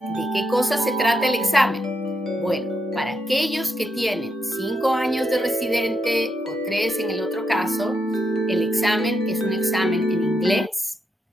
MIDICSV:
0, 0, Header, 1, 2, 480
1, 0, Start_track
1, 0, Tempo, 424929
1, 1589, Time_signature, 7, 3, 24, 8
1, 2561, Tempo, 452489
1, 4961, Tempo, 431344
1, 6401, Tempo, 421348
1, 11924, End_track
2, 0, Start_track
2, 0, Title_t, "Vibraphone"
2, 0, Program_c, 0, 11
2, 0, Note_on_c, 0, 57, 66
2, 0, Note_on_c, 0, 79, 92
2, 96, Control_c, 0, 64, 127
2, 159, Note_off_c, 0, 79, 0
2, 164, Note_on_c, 0, 67, 53
2, 171, Note_on_c, 0, 81, 89
2, 396, Note_on_c, 0, 69, 50
2, 541, Note_off_c, 0, 67, 0
2, 634, Note_off_c, 0, 69, 0
2, 642, Note_on_c, 0, 67, 58
2, 877, Note_off_c, 0, 81, 0
2, 895, Note_on_c, 0, 61, 50
2, 896, Note_on_c, 0, 83, 89
2, 1019, Note_off_c, 0, 67, 0
2, 1119, Note_on_c, 0, 67, 51
2, 1265, Note_off_c, 0, 61, 0
2, 1353, Note_on_c, 0, 73, 57
2, 1497, Note_off_c, 0, 67, 0
2, 1542, Note_off_c, 0, 57, 0
2, 1580, Note_on_c, 0, 71, 84
2, 1582, Note_on_c, 0, 55, 61
2, 1591, Note_off_c, 0, 73, 0
2, 1601, Note_off_c, 0, 83, 0
2, 1610, Control_c, 0, 64, 0
2, 1779, Control_c, 0, 64, 127
2, 1837, Note_on_c, 0, 62, 47
2, 2068, Note_off_c, 0, 71, 0
2, 2080, Note_on_c, 0, 64, 43
2, 2080, Note_on_c, 0, 74, 81
2, 2221, Note_off_c, 0, 62, 0
2, 2316, Note_on_c, 0, 62, 45
2, 2319, Note_off_c, 0, 64, 0
2, 2553, Note_on_c, 0, 73, 79
2, 2556, Note_on_c, 0, 66, 52
2, 2565, Note_off_c, 0, 74, 0
2, 2702, Note_off_c, 0, 62, 0
2, 2782, Note_on_c, 0, 62, 42
2, 2935, Note_off_c, 0, 66, 0
2, 3022, Note_on_c, 0, 66, 47
2, 3170, Note_off_c, 0, 62, 0
2, 3228, Note_off_c, 0, 55, 0
2, 3259, Note_on_c, 0, 71, 64
2, 3268, Note_on_c, 0, 57, 52
2, 3269, Note_off_c, 0, 66, 0
2, 3270, Note_off_c, 0, 73, 0
2, 3295, Control_c, 0, 64, 0
2, 3468, Control_c, 0, 64, 127
2, 3512, Note_on_c, 0, 61, 46
2, 3755, Note_on_c, 0, 62, 39
2, 3906, Note_off_c, 0, 61, 0
2, 4003, Note_off_c, 0, 62, 0
2, 4010, Note_on_c, 0, 61, 41
2, 4243, Note_off_c, 0, 71, 0
2, 4250, Note_on_c, 0, 67, 49
2, 4397, Note_off_c, 0, 61, 0
2, 4487, Note_on_c, 0, 61, 43
2, 4634, Note_off_c, 0, 67, 0
2, 4724, Note_on_c, 0, 67, 46
2, 4869, Note_off_c, 0, 61, 0
2, 4917, Note_off_c, 0, 57, 0
2, 4937, Note_off_c, 0, 67, 0
2, 4950, Note_on_c, 0, 67, 77
2, 4952, Note_on_c, 0, 64, 58
2, 4980, Control_c, 0, 64, 0
2, 5148, Control_c, 0, 64, 127
2, 5179, Note_on_c, 0, 76, 53
2, 5401, Note_off_c, 0, 64, 0
2, 5414, Note_on_c, 0, 64, 53
2, 5551, Note_on_c, 0, 69, 58
2, 5558, Note_off_c, 0, 67, 0
2, 5669, Note_off_c, 0, 76, 0
2, 5678, Note_off_c, 0, 69, 0
2, 5678, Note_on_c, 0, 71, 87
2, 5682, Note_on_c, 0, 76, 53
2, 5898, Note_off_c, 0, 64, 0
2, 5908, Note_on_c, 0, 73, 82
2, 5911, Note_on_c, 0, 64, 53
2, 5920, Note_off_c, 0, 71, 0
2, 6128, Note_off_c, 0, 76, 0
2, 6141, Note_on_c, 0, 76, 50
2, 6365, Note_off_c, 0, 64, 0
2, 6379, Note_on_c, 0, 64, 61
2, 6623, Note_off_c, 0, 76, 0
2, 6629, Note_off_c, 0, 64, 0
2, 6641, Note_off_c, 0, 73, 0
2, 6642, Note_on_c, 0, 64, 41
2, 6642, Note_on_c, 0, 66, 45
2, 6644, Note_on_c, 0, 74, 90
2, 6648, Note_on_c, 0, 62, 61
2, 6668, Control_c, 0, 64, 0
2, 6842, Control_c, 0, 64, 127
2, 6887, Note_off_c, 0, 74, 0
2, 6900, Note_on_c, 0, 74, 59
2, 7111, Note_off_c, 0, 62, 0
2, 7124, Note_on_c, 0, 62, 53
2, 7127, Note_on_c, 0, 71, 96
2, 7336, Note_off_c, 0, 74, 0
2, 7350, Note_on_c, 0, 74, 60
2, 7598, Note_off_c, 0, 62, 0
2, 7611, Note_off_c, 0, 71, 0
2, 7612, Note_on_c, 0, 62, 55
2, 7613, Note_on_c, 0, 69, 77
2, 7847, Note_off_c, 0, 74, 0
2, 7860, Note_on_c, 0, 74, 53
2, 8083, Note_off_c, 0, 62, 0
2, 8097, Note_on_c, 0, 62, 62
2, 8294, Note_off_c, 0, 64, 0
2, 8294, Note_off_c, 0, 66, 0
2, 8330, Note_off_c, 0, 74, 0
2, 8334, Note_off_c, 0, 62, 0
2, 8340, Note_on_c, 0, 64, 85
2, 8341, Note_on_c, 0, 61, 43
2, 8342, Note_on_c, 0, 59, 48
2, 8343, Note_off_c, 0, 69, 0
2, 8345, Note_on_c, 0, 57, 65
2, 8364, Control_c, 0, 64, 0
2, 8527, Control_c, 0, 64, 127
2, 8563, Note_on_c, 0, 69, 61
2, 8806, Note_off_c, 0, 57, 0
2, 8819, Note_on_c, 0, 57, 64
2, 9021, Note_off_c, 0, 69, 0
2, 9035, Note_on_c, 0, 69, 60
2, 9037, Note_on_c, 0, 67, 93
2, 9056, Note_off_c, 0, 64, 0
2, 9274, Note_off_c, 0, 69, 0
2, 9282, Note_off_c, 0, 57, 0
2, 9286, Note_off_c, 0, 67, 0
2, 9287, Note_on_c, 0, 69, 83
2, 9296, Note_on_c, 0, 57, 60
2, 9505, Note_off_c, 0, 69, 0
2, 9518, Note_on_c, 0, 69, 61
2, 9752, Note_off_c, 0, 57, 0
2, 9766, Note_on_c, 0, 57, 67
2, 9967, Note_off_c, 0, 59, 0
2, 9967, Note_off_c, 0, 61, 0
2, 9990, Note_off_c, 0, 69, 0
2, 9992, Note_off_c, 0, 57, 0
2, 10004, Note_on_c, 0, 71, 98
2, 10006, Note_on_c, 0, 57, 72
2, 10006, Note_on_c, 0, 59, 49
2, 10007, Note_on_c, 0, 62, 52
2, 10035, Control_c, 0, 64, 0
2, 10205, Control_c, 0, 64, 127
2, 10253, Note_on_c, 0, 69, 66
2, 10473, Note_off_c, 0, 57, 0
2, 10483, Note_on_c, 0, 67, 102
2, 10487, Note_on_c, 0, 57, 59
2, 10489, Note_off_c, 0, 71, 0
2, 10704, Note_off_c, 0, 69, 0
2, 10718, Note_on_c, 0, 69, 72
2, 10922, Note_off_c, 0, 59, 0
2, 10923, Note_off_c, 0, 62, 0
2, 10941, Note_off_c, 0, 57, 0
2, 10947, Note_on_c, 0, 62, 52
2, 10949, Note_on_c, 0, 59, 56
2, 10954, Note_on_c, 0, 57, 81
2, 10954, Note_on_c, 0, 66, 99
2, 10956, Note_off_c, 0, 69, 0
2, 10966, Note_off_c, 0, 67, 0
2, 10989, Control_c, 0, 64, 0
2, 11170, Control_c, 0, 64, 127
2, 11180, Note_on_c, 0, 69, 66
2, 11402, Note_off_c, 0, 57, 0
2, 11416, Note_on_c, 0, 57, 72
2, 11629, Note_off_c, 0, 62, 0
2, 11631, Note_off_c, 0, 59, 0
2, 11658, Note_off_c, 0, 66, 0
2, 11658, Note_off_c, 0, 69, 0
2, 11663, Note_off_c, 0, 57, 0
2, 11670, Note_on_c, 0, 67, 96
2, 11672, Note_on_c, 0, 66, 58
2, 11673, Note_on_c, 0, 59, 50
2, 11677, Note_on_c, 0, 55, 81
2, 11708, Control_c, 0, 64, 0
2, 11863, Control_c, 0, 64, 127
2, 11899, Note_off_c, 0, 67, 0
2, 11924, Note_off_c, 0, 55, 0
2, 11924, Note_off_c, 0, 59, 0
2, 11924, Note_off_c, 0, 66, 0
2, 11924, End_track
0, 0, End_of_file